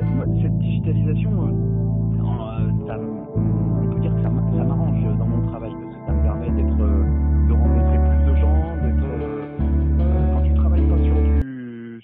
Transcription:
0.00 0.18 A1 loud
0.00 0.19 D3 loud
0.00 0.19 F#3 medium
0.00 0.20 A3 medium
0.00 0.20 C4 medium
0.00 0.20 D4 medium
0.00 0.21 E4 loud
0.00 0.20 A4 medium
0.00 0.20 F#5 medium
0.00 0.20 C6 loud
0.06 closed hi-hat medium
0.23 0.78 A1 loud
0.23 1.36 C3 medium
0.23 1.37 G3 medium
0.23 1.37 A3 medium
0.23 1.37 B3 medium
0.23 6.44 E4 medium
0.23 1.38 E4 loud
0.23 11.42 A4 medium
0.23 6.44 G5 medium
0.23 11.42 C6 medium
0.23 closed hi-hat medium
0.45 closed hi-hat soft
0.63 closed hi-hat loud
0.84 2.34 A1 medium
0.84 closed hi-hat medium
1.02 closed hi-hat medium
1.22 closed hi-hat soft
1.40 3.31 C3 medium
1.40 3.31 G3 medium
1.40 1.88 G3 medium
1.40 3.32 A3 medium
1.40 3.32 B3 medium
1.40 3.32 E4 medium
1.40 closed hi-hat loud
1.62 closed hi-hat medium
1.80 closed hi-hat medium
2.01 closed hi-hat soft
2.18 closed hi-hat loud
2.40 closed hi-hat medium
2.58 2.75 A1 medium
2.58 closed hi-hat medium
2.78 3.25 D3 medium
2.78 closed hi-hat soft
2.97 closed hi-hat loud
3.17 closed hi-hat medium
3.35 3.90 A1 loud
3.35 3.54 C3 medium
3.35 3.55 G3 medium
3.35 3.55 A3 medium
3.35 3.55 B3 medium
3.35 3.55 E4 medium
3.35 closed hi-hat medium
3.57 closed hi-hat soft
3.75 4.22 G3 medium
3.75 closed hi-hat medium
3.95 5.46 A1 medium
3.95 closed hi-hat medium
4.13 closed hi-hat medium
4.34 closed hi-hat soft
4.51 6.42 C3 medium
4.51 5.00 E3 medium
4.51 6.43 G3 medium
4.51 6.43 A3 medium
4.51 6.43 B3 medium
4.51 6.44 E4 medium
4.51 closed hi-hat loud
4.73 closed hi-hat medium
4.92 closed hi-hat medium
5.12 closed hi-hat soft
5.31 closed hi-hat medium
5.51 closed hi-hat medium
5.70 closed hi-hat medium
5.90 closed hi-hat soft
6.08 6.26 D2 medium
6.08 6.56 E3 medium
6.08 closed hi-hat loud
6.30 closed hi-hat medium
6.46 7.01 D2 medium
6.46 7.59 D3 medium
6.46 7.60 F#3 medium
6.46 7.60 A3 medium
6.46 7.60 C4 medium
6.46 11.42 D4 medium
6.46 7.61 E4 loud
6.46 11.42 F#5 medium
6.46 closed hi-hat medium
6.69 closed hi-hat soft
6.87 closed hi-hat medium
7.07 8.57 D2 medium
7.07 closed hi-hat medium
7.26 closed hi-hat medium
7.46 closed hi-hat soft
7.63 9.54 D3 medium
7.63 9.54 F#3 medium
7.63 8.12 F#3 medium
7.63 9.55 A3 medium
7.63 9.55 C4 medium
7.63 9.56 E4 medium
7.63 closed hi-hat loud
7.85 closed hi-hat medium
8.04 closed hi-hat medium
8.25 closed hi-hat soft
8.43 closed hi-hat medium
8.63 muted fingered electric bass stroke soft
8.63 closed hi-hat medium
8.81 8.98 D2 medium
8.81 closed hi-hat medium
9.02 9.48 D3 medium
9.02 closed hi-hat soft
9.20 closed hi-hat medium
9.42 closed hi-hat medium
9.59 10.13 D2 loud
9.59 9.78 D3 medium
9.59 9.78 F#3 medium
9.59 9.78 A3 medium
9.59 9.79 C4 medium
9.59 9.79 E4 medium
9.59 closed hi-hat medium
9.80 closed hi-hat soft
9.98 10.46 F#3 medium
9.98 closed hi-hat medium
10.19 11.42 D2 medium
10.19 closed hi-hat medium
10.38 closed hi-hat medium
10.58 closed hi-hat soft
10.75 11.42 D3 medium
10.75 11.42 D3 loud
10.75 11.42 F#3 medium
10.75 11.42 A3 medium
10.75 11.42 C4 medium
10.75 11.42 E4 loud
10.75 closed hi-hat loud
10.97 closed hi-hat medium
11.15 closed hi-hat medium
11.36 closed hi-hat soft

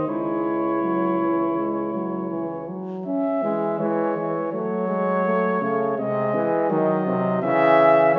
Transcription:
0.08 2.65 C#2 medium
0.08 0.81 G#3 medium
0.08 2.69 E4 medium
0.08 2.65 C#5 medium
0.82 1.19 F#3 medium
1.20 1.56 E3 soft
1.57 1.93 G#3 medium
1.94 2.30 F#3 medium
2.31 2.70 E3 medium
2.68 3.06 F#3 medium
3.06 3.44 C#4 medium
3.06 3.75 E5 medium
3.43 3.79 E3 medium
3.43 3.77 G#3 medium
3.79 4.15 E3 medium
3.79 4.35 G#3 medium
3.79 4.51 C#5 medium
4.17 4.52 E3 medium
4.52 5.60 F#3 medium
4.52 4.88 A3 medium
4.52 5.95 C#5 medium
4.88 5.24 G#3 medium
5.25 5.61 A3 medium
5.61 5.97 C#3 medium
5.61 5.97 A3 medium
5.98 6.36 C3 medium
5.98 6.72 G#3 medium
5.98 6.69 D#5 medium
6.34 6.72 E3 loud
6.70 7.06 D#3 medium
6.70 7.42 F#3 medium
6.70 7.41 D#5 medium
7.07 7.42 C3 medium
7.42 8.15 C#3 loud
7.42 8.14 E3 medium
7.42 8.14 E5 loud
8.15 8.18 C#5 medium

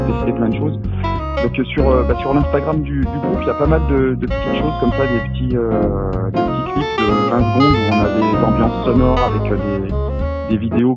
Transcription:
0.00 0.19 C2 medium
0.00 0.11 C4 medium
0.09 0.22 A#3 medium
0.19 0.51 A#1 medium
0.19 0.67 A#3 medium
0.19 0.68 C4 medium
0.19 0.68 C#4 medium
0.19 0.68 F4 medium
0.19 0.68 G#4 medium
0.52 0.82 G#1 medium
0.84 1.14 F#1 medium
1.04 1.21 E4 medium
1.15 1.46 C#2 medium
1.15 1.36 D#4 medium
1.37 1.43 C#4 medium
1.47 1.77 B1 medium
1.78 2.08 C#2 medium
1.78 1.95 A3 medium
1.78 1.96 B3 medium
1.78 1.96 C#4 medium
1.78 2.14 C#4 medium
1.78 1.96 D#4 medium
1.78 1.96 F#4 medium
2.10 2.21 F2 medium
2.10 2.44 F4 medium
2.19 2.29 C#2 medium
2.30 2.40 A#1 medium
2.41 2.71 D#2 medium
2.41 2.73 C#4 medium
2.73 3.02 C#2 medium
3.03 3.33 F2 medium
3.03 3.37 A#3 medium
3.22 3.33 F#3 medium
3.22 3.33 A#3 medium
3.22 3.33 C4 medium
3.22 3.33 D#4 medium
3.22 3.33 F#4 medium
3.34 3.64 D#2 medium
3.34 3.68 D#4 medium
3.65 3.95 C#2 medium
3.65 3.97 A#3 medium
3.97 4.27 B1 medium
4.27 4.38 A1 medium
4.27 4.62 C#4 medium
4.37 4.47 F#1 medium
4.46 4.57 D#1 medium
4.46 4.58 G#3 medium
4.46 4.58 A#3 medium
4.46 4.58 C4 medium
4.46 4.58 C#4 medium
4.46 4.58 F4 medium
4.58 4.87 A#1 medium
4.58 4.93 F4 medium
4.88 5.19 G#1 medium
4.88 5.22 C#4 medium
5.19 5.50 C2 medium
5.50 5.82 A#1 medium
5.71 5.82 F3 medium
5.71 5.82 A3 medium
5.71 5.82 C4 medium
5.71 5.83 D#4 medium
5.71 5.83 F4 medium
5.82 6.12 F1 medium
6.13 6.31 A1 medium
6.33 6.45 F3 medium
6.33 6.45 A3 medium
6.33 6.45 C4 medium
6.33 6.45 D#4 medium
6.33 6.45 F4 medium
6.33 6.49 F4 medium
6.33 muted upright bass stroke soft
6.45 6.63 C2 medium
6.45 6.68 D#4 medium
6.65 6.82 F#4 medium
6.65 muted upright bass stroke soft
6.76 7.07 D#2 medium
6.81 6.97 A4 loud
6.98 7.11 G4 medium
7.08 7.38 A#2 medium
7.08 7.25 G#3 medium
7.08 7.26 A#3 medium
7.08 7.26 C4 medium
7.08 7.25 C#4 medium
7.08 7.26 F4 medium
7.08 7.30 G#4 loud
7.29 7.43 C4 medium
7.39 7.69 G#2 medium
7.39 7.59 F4 medium
7.60 7.76 G#4 loud
7.69 8.00 G2 medium
7.74 7.91 A4 loud
7.91 8.05 F4 medium
8.01 8.31 D#2 medium
8.01 8.33 G3 medium
8.01 8.33 B3 medium
8.01 8.33 D4 medium
8.01 8.21 D4 medium
8.01 8.33 D#4 medium
8.01 8.33 F4 medium
8.21 8.35 E4 loud
8.33 8.63 C2 medium
8.33 8.95 F#3 medium
8.33 8.96 A#3 medium
8.33 8.96 C4 medium
8.33 8.68 D#4 medium
8.33 8.96 D#4 medium
8.33 8.96 F#4 medium
8.63 8.94 A#1 medium
8.63 8.85 A#3 medium
8.84 8.98 G#3 medium
8.95 9.26 F1 medium
8.95 9.15 A3 medium
9.17 9.31 B3 loud
9.26 9.57 G#1 medium
9.26 9.40 A3 medium
9.39 9.51 G#3 medium
9.50 9.61 C4 medium
9.57 9.88 A#1 medium
9.57 9.78 C#4 medium
9.79 9.92 F3 soft
9.89 10.18 C#2 medium
9.89 10.10 G#3 medium
10.09 10.24 C4 medium
10.19 10.50 D#2 medium
10.19 10.52 C#4 medium
10.50 10.79 F2 medium
10.71 10.79 F#3 medium
10.71 10.79 A3 medium
10.71 10.79 C#4 medium
10.71 10.79 E4 medium
10.71 10.79 G#4 medium

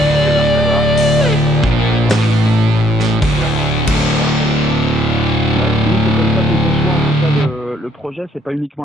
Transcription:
0.00 1.59 D1 medium
0.00 1.61 D2 loud
0.00 1.33 D5 loud
0.97 open hi-hat medium
1.63 2.07 A#1 medium
1.63 2.09 A#2 medium
1.63 kick medium
2.10 3.18 A1 loud
2.10 3.21 A2 loud
2.10 snare loud
2.10 open hi-hat medium
3.00 snare soft
3.22 3.84 D1 medium
3.22 3.85 D2 loud
3.22 kick loud
3.22 open hi-hat medium
3.87 7.04 D1 medium
3.87 7.37 D2 medium
3.87 7.39 A2 loud
3.87 kick loud
3.87 crash medium
3.91 7.41 D3 loud

